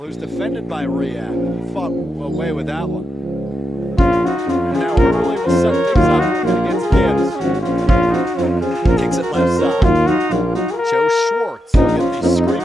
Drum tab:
SD |--------|--------|--------|--------|
BD |--------|--------|--------|--------|

SD |-oooo-oo|-oooo-oo|-oooo-oo|--oooooo|
BD |o-------|o-------|o-------|o-------|

SD |-oooo-oo|-oooo-oo|-oooo-oo|--------|
BD |o-------|o-------|o-------|--------|

SD |-oooo-oo|
BD |o-------|